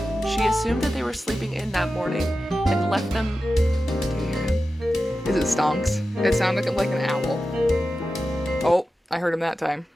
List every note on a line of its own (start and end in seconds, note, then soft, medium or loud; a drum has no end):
0.00 0.36 G#1 medium
0.00 0.16 E3 medium
0.00 0.16 G#3 medium
0.00 0.17 C4 medium
0.00 0.17 D4 medium
0.00 0.20 E4 medium
0.00 0.17 G4 medium
0.00 0.23 E5 medium
0.22 0.37 G4 medium
0.22 0.38 G5 loud
0.22 ride soft
0.37 0.66 A1 medium
0.37 0.66 A4 medium
0.37 0.58 A5 loud
0.37 kick soft
0.37 ride medium
0.68 0.82 E3 medium
0.68 0.82 A3 medium
0.68 0.82 B3 medium
0.68 0.82 C4 medium
0.68 0.83 G4 medium
0.68 muted upright bass stroke soft
0.68 kick medium
0.83 1.12 D2 loud
0.83 kick soft
0.83 snare medium
0.83 hi-hat pedal medium
0.83 ride medium
1.13 muted upright bass stroke soft
1.13 ride soft
1.28 1.73 C2 loud
1.28 kick soft
1.28 snare medium
1.28 hi-hat pedal medium
1.28 ride medium
1.59 ride soft
1.74 2.03 B1 medium
1.74 2.48 D#4 medium
1.74 2.49 D#5 medium
1.74 kick soft
1.74 ride medium
2.04 2.19 D#3 medium
2.04 2.19 A3 medium
2.04 2.19 B3 medium
2.04 2.20 C4 medium
2.04 2.19 F#4 medium
2.04 muted upright bass stroke soft
2.19 2.34 D#2 loud
2.19 snare soft
2.19 hi-hat pedal medium
2.34 2.49 B1 medium
2.50 2.64 A1 medium
2.50 2.65 G4 medium
2.50 2.66 G5 loud
2.50 mid tom medium
2.65 3.10 G2 medium
2.65 3.11 F3 medium
2.65 3.11 G#3 medium
2.65 3.11 B3 medium
2.65 3.12 D4 medium
2.65 3.12 F4 medium
2.65 2.95 F4 medium
2.65 2.85 F5 medium
2.65 snare medium
2.96 snare medium
3.11 3.56 C2 medium
3.11 kick medium
3.11 crash medium
3.41 3.55 A#3 medium
3.41 3.57 A#4 medium
3.55 4.01 D2 loud
3.55 4.29 C4 medium
3.55 4.31 C5 medium
3.55 kick soft
3.55 hi-hat pedal medium
3.55 ride medium
3.72 snare soft
3.87 4.46 D#3 medium
3.87 4.46 A#3 medium
3.87 4.46 C4 medium
3.87 4.46 D4 medium
3.87 4.46 G4 medium
3.87 snare soft
3.87 ride soft
4.02 4.47 A#1 medium
4.02 kick soft
4.02 hi-hat pedal medium
4.02 ride medium
4.18 snare soft
4.33 4.48 C4 medium
4.33 4.49 C5 loud
4.33 snare soft
4.33 ride soft
4.48 4.93 D#2 medium
4.48 kick soft
4.48 ride medium
4.80 4.93 A#3 medium
4.80 4.95 A#4 medium
4.94 5.10 C#2 medium
4.94 5.67 C4 medium
4.94 5.68 C5 medium
4.94 kick soft
4.94 hi-hat pedal medium
4.94 ride medium
5.10 5.25 A#1 medium
5.25 5.40 G1 medium
5.25 5.84 C#3 medium
5.25 5.83 F3 medium
5.25 5.83 A#3 medium
5.25 5.84 D#4 medium
5.25 5.84 G4 medium
5.25 ride soft
5.40 5.85 D#2 medium
5.40 kick soft
5.40 ride medium
5.71 5.85 C4 medium
5.71 5.86 C5 medium
5.86 6.31 G#2 medium
5.86 kick soft
5.86 ride medium
6.15 6.31 G#3 medium
6.15 6.30 A#3 medium
6.15 6.31 A#3 medium
6.15 6.31 C4 medium
6.15 6.31 D#4 medium
6.15 6.31 G4 medium
6.15 6.32 A#4 medium
6.32 6.77 A#2 loud
6.32 7.05 C4 medium
6.32 7.05 C5 medium
6.32 kick soft
6.32 hi-hat pedal medium
6.32 ride medium
6.63 ride soft
6.76 7.22 C3 medium
6.76 7.23 G#3 medium
6.76 7.22 A#3 medium
6.76 7.22 C4 medium
6.76 7.22 D#4 medium
6.76 7.24 G4 medium
6.76 kick soft
6.76 hi-hat pedal medium
6.76 ride medium
7.08 7.22 C4 medium
7.08 7.23 C5 medium
7.08 ride soft
7.23 7.68 C2 medium
7.23 7.94 E3 medium
7.23 7.94 A#3 medium
7.23 7.94 C4 medium
7.23 7.94 D#4 medium
7.23 7.94 G#4 medium
7.23 kick soft
7.23 ride medium
7.53 7.68 A#3 medium
7.53 7.70 A#4 medium
7.69 8.14 D#2 medium
7.69 8.43 C4 medium
7.69 8.43 C5 medium
7.69 kick soft
7.69 ride medium
8.00 8.58 E3 medium
8.00 8.58 A#3 medium
8.00 8.59 C4 medium
8.00 8.59 D#4 medium
8.00 8.59 G#4 medium
8.15 8.60 C#2 medium
8.15 kick soft
8.15 hi-hat pedal medium
8.15 ride medium
8.46 8.61 C4 medium
8.46 8.56 C5 medium
8.46 ride soft
8.61 8.71 C2 medium
8.61 8.71 F3 medium
8.61 8.71 G#3 medium
8.61 8.71 C4 medium
8.61 8.71 D#4 medium
8.61 8.71 G4 medium
8.61 kick soft
8.61 ride medium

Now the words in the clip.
She assumed that they were sleeping in that morning and left them. Do you hear him? Is it stonks? It sounded like an owl. Oh, I heard him that time.